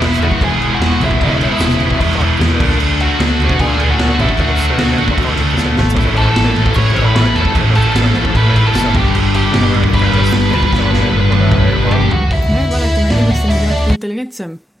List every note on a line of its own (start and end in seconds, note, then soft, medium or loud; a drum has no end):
0.00 0.15 E1 medium
0.00 0.23 E2 medium
0.00 0.20 B2 loud
0.00 0.19 E3 loud
0.00 0.40 E3 loud
0.00 0.40 G#3 loud
0.00 0.41 B3 loud
0.00 0.19 E4 medium
0.00 0.41 E4 loud
0.00 0.41 G#4 loud
0.00 0.24 E5 medium
0.00 snare loud
0.00 crash medium
0.19 0.35 E1 medium
0.19 0.79 E2 medium
0.19 0.80 B2 medium
0.19 0.79 E3 medium
0.19 0.41 F#4 medium
0.19 crash medium
0.24 0.44 F#5 loud
0.31 kick medium
0.41 0.55 E1 loud
0.41 1.20 E3 medium
0.41 1.20 G#3 medium
0.41 1.21 B3 medium
0.41 1.21 E4 medium
0.41 0.70 G#4 medium
0.41 1.21 G#4 medium
0.41 0.74 G#5 loud
0.41 kick loud
0.41 crash medium
0.61 0.75 E1 medium
0.61 crash medium
0.72 1.00 F#4 medium
0.72 1.01 F#5 loud
0.80 0.95 E1 loud
0.80 1.18 E2 medium
0.80 1.20 B2 medium
0.80 1.21 E3 medium
0.80 snare loud
0.80 crash medium
1.01 1.15 B1 medium
1.01 1.21 E4 medium
1.01 crash medium
1.06 1.23 E5 loud
1.11 kick medium
1.19 1.49 E1 loud
1.19 1.79 E2 loud
1.19 1.80 B2 loud
1.19 1.99 E3 medium
1.19 1.79 E3 loud
1.19 2.00 G#3 medium
1.19 2.00 B3 loud
1.19 1.97 E4 medium
1.19 2.00 E4 loud
1.19 kick medium
1.19 crash medium
1.24 2.01 G#4 loud
1.24 1.98 E5 medium
1.41 crash medium
1.60 1.74 E1 loud
1.60 snare loud
1.60 crash medium
1.80 1.95 E1 medium
1.80 2.38 E2 medium
1.80 2.39 B2 medium
1.80 2.39 E3 medium
1.80 crash medium
1.91 kick medium
2.00 2.14 E1 loud
2.00 2.59 E3 medium
2.00 2.59 G#3 medium
2.00 2.60 B3 medium
2.00 2.60 E4 medium
2.00 2.60 G#4 loud
2.00 kick medium
2.00 crash medium
2.20 2.34 E1 loud
2.20 crash medium
2.39 2.58 E2 medium
2.39 2.54 E2 loud
2.39 2.58 B2 medium
2.39 2.60 E3 medium
2.39 snare loud
2.39 crash medium
2.58 2.74 D2 loud
2.58 3.17 D3 loud
2.58 3.42 D3 loud
2.58 3.19 A3 medium
2.58 3.41 A3 loud
2.58 3.40 D4 loud
2.58 kick loud
2.58 crash loud
2.62 3.21 D4 loud
2.62 3.38 F#4 loud
2.80 3.08 D2 medium
2.80 crash medium
3.00 3.57 F#4 medium
3.00 3.62 F#5 loud
3.00 crash medium
3.18 3.34 D2 loud
3.18 3.77 D3 medium
3.18 3.78 A3 medium
3.18 3.76 D4 loud
3.18 snare loud
3.18 crash medium
3.39 3.53 D2 medium
3.39 4.17 D3 medium
3.39 4.20 A3 medium
3.39 4.18 D4 medium
3.39 4.17 F#4 medium
3.39 crash medium
3.49 kick loud
3.59 3.73 D2 loud
3.59 3.88 G#4 medium
3.59 3.90 G#5 loud
3.59 kick loud
3.59 crash medium
3.77 3.93 D2 medium
3.77 4.15 D3 medium
3.77 4.18 A3 medium
3.77 4.16 D4 medium
3.77 crash medium
3.90 4.17 F#4 medium
3.90 4.20 F#5 medium
3.99 4.13 D2 loud
3.99 snare loud
3.99 crash medium
4.16 4.32 A1 loud
4.16 4.76 D3 medium
4.16 4.97 D3 loud
4.16 4.79 A3 loud
4.16 5.00 A3 loud
4.16 4.78 D4 loud
4.16 crash medium
4.21 4.98 D4 loud
4.21 4.38 E4 medium
4.21 4.96 F#4 loud
4.21 4.40 E5 medium
4.29 kick medium
4.39 4.66 D2 loud
4.39 5.15 F#4 medium
4.39 5.15 F#5 medium
4.39 kick medium
4.39 crash medium
4.59 crash medium
4.77 4.92 D2 loud
4.77 5.36 D3 medium
4.77 5.37 A3 medium
4.77 5.35 D4 medium
4.77 snare loud
4.77 crash loud
4.98 5.12 D2 loud
4.98 5.77 D3 medium
4.98 5.97 A3 medium
4.98 5.76 D4 medium
4.98 5.76 F#4 medium
4.98 crash medium
5.08 kick medium
5.18 5.32 D2 medium
5.18 kick loud
5.18 crash medium
5.36 5.51 D2 medium
5.36 5.77 D3 medium
5.36 5.97 A3 medium
5.36 5.75 D4 medium
5.36 crash medium
5.57 5.71 D2 loud
5.57 snare medium
5.77 5.97 G#1 loud
5.77 snare loud
5.95 6.25 A1 loud
5.95 6.58 A2 loud
5.95 6.74 A2 medium
5.95 6.75 E3 loud
5.95 6.57 E3 loud
5.95 6.75 A3 loud
5.95 6.55 A3 loud
5.95 6.76 C#4 loud
5.95 6.76 E4 loud
5.95 kick loud
5.95 crash medium
6.16 6.73 A4 medium
6.16 6.73 A5 loud
6.16 crash medium
6.36 6.51 A1 loud
6.36 snare loud
6.36 crash loud
6.55 6.70 A1 medium
6.55 7.13 A2 medium
6.55 7.15 E3 medium
6.55 7.14 A3 medium
6.55 crash medium
6.66 kick loud
6.75 6.90 A1 loud
6.75 7.53 A2 medium
6.75 7.54 E3 medium
6.75 7.55 A3 medium
6.75 7.55 C#4 medium
6.75 7.55 E4 medium
6.75 7.04 C#5 medium
6.75 7.05 C#6 loud
6.75 kick loud
6.75 crash medium
6.96 7.10 A1 loud
6.96 crash medium
7.05 7.34 B4 medium
7.05 7.36 B5 loud
7.14 7.30 A1 loud
7.14 7.53 A2 medium
7.14 7.54 E3 medium
7.14 7.55 A3 medium
7.14 snare loud
7.14 crash medium
7.36 7.50 E1 medium
7.36 7.54 A4 medium
7.36 7.54 A5 medium
7.36 crash medium
7.45 kick medium
7.54 7.83 A1 loud
7.54 8.13 A2 loud
7.54 8.33 A2 loud
7.54 8.33 E3 loud
7.54 8.14 E3 loud
7.54 8.34 A3 loud
7.54 8.12 A3 loud
7.54 8.34 C#4 loud
7.54 kick medium
7.54 crash medium
7.58 8.35 E4 loud
7.75 8.32 A4 medium
7.75 8.31 A5 loud
7.75 crash medium
7.95 8.09 A1 loud
7.95 snare loud
7.95 crash medium
8.14 8.29 A1 medium
8.14 8.73 A2 medium
8.14 8.74 E3 medium
8.14 8.72 A3 medium
8.14 crash medium
8.25 kick loud
8.34 8.49 A1 loud
8.34 8.93 A2 medium
8.34 8.93 E3 medium
8.34 8.94 A3 medium
8.34 8.94 C#4 medium
8.34 8.94 E4 medium
8.34 8.63 B4 medium
8.34 8.63 B5 medium
8.34 kick medium
8.34 crash medium
8.54 8.68 A1 medium
8.54 crash medium
8.66 8.93 A4 medium
8.66 8.96 A5 loud
8.74 8.88 F#1 loud
8.74 8.93 A2 medium
8.74 8.93 E3 medium
8.74 8.94 A3 loud
8.74 snare loud
8.74 crash medium
8.93 9.08 G1 loud
8.93 9.52 G2 medium
8.93 9.77 G2 loud
8.93 9.73 D3 loud
8.93 9.53 D3 loud
8.93 9.75 G3 loud
8.93 9.56 G3 loud
8.93 9.74 B3 loud
8.93 9.14 G4 medium
8.93 9.14 G5 medium
8.93 kick loud
8.93 crash medium
8.98 9.73 D4 loud
9.14 9.42 G1 loud
9.14 crash medium
9.34 9.71 G4 medium
9.34 9.71 G5 medium
9.34 crash medium
9.52 9.68 G1 medium
9.52 10.11 G2 medium
9.52 10.12 D3 loud
9.52 10.11 G3 loud
9.52 snare loud
9.52 crash loud
9.73 9.88 G1 loud
9.73 10.52 G2 medium
9.73 10.52 D3 medium
9.73 10.52 G3 loud
9.73 10.52 B3 medium
9.73 10.55 D4 medium
9.73 crash medium
9.84 kick loud
9.93 10.07 G1 loud
9.93 10.49 B4 medium
9.93 10.53 B5 medium
9.93 kick loud
9.93 crash medium
10.12 10.27 G1 loud
10.12 10.49 G2 medium
10.12 10.51 D3 medium
10.12 10.51 G3 medium
10.12 crash medium
10.32 10.47 G1 loud
10.32 snare loud
10.32 crash medium
10.50 10.67 D2 loud
10.50 11.09 G2 loud
10.50 11.31 G2 loud
10.50 11.11 D3 medium
10.50 11.31 D3 loud
10.50 11.11 G3 loud
10.50 11.32 G3 medium
10.50 11.88 B4 medium
10.50 11.88 B5 medium
10.50 crash medium
10.55 11.31 B3 loud
10.55 11.30 D4 loud
10.63 kick medium
10.72 11.00 G1 loud
10.72 kick loud
10.72 snare medium
10.93 snare medium
11.10 11.26 G1 loud
11.10 11.69 G2 medium
11.10 11.70 D3 medium
11.10 11.68 G3 medium
11.31 11.46 G1 medium
11.31 12.11 G2 medium
11.31 12.11 D3 medium
11.31 12.11 G3 medium
11.31 12.10 B3 loud
11.31 12.10 D4 loud
11.31 high tom medium
11.52 11.66 G1 loud
11.52 kick loud
11.52 mid tom medium
11.69 11.86 G1 medium
11.69 12.10 G2 medium
11.69 12.10 D3 medium
11.69 12.09 G3 medium
11.91 12.06 G1 loud
11.91 12.10 G4 medium
11.91 12.13 G5 medium
11.91 floor tom loud
12.11 12.26 C#2 medium
12.11 12.30 F#4 medium
12.11 12.33 F#5 loud
12.11 floor tom loud
12.31 12.49 D2 medium
12.31 13.07 E4 medium
12.31 13.14 E5 medium
12.31 kick loud
12.31 open hi-hat medium
12.51 12.69 D3 medium
12.71 13.07 D2 medium
12.71 open hi-hat medium
13.10 13.29 A1 medium
13.10 13.30 D4 medium
13.10 13.31 D5 medium
13.10 snare loud
13.10 open hi-hat medium
13.30 13.48 D2 medium
13.30 13.50 F#4 medium
13.30 13.49 F#5 medium
13.49 13.68 D2 medium
13.49 13.69 E4 medium
13.49 13.68 E5 medium
13.49 open hi-hat medium
13.70 13.88 D2 medium
13.70 13.89 D4 medium
13.70 13.91 D5 medium
13.90 13.97 D2 medium
13.90 13.97 F#4 medium
13.90 13.97 F#5 medium
13.90 kick loud
13.90 open hi-hat medium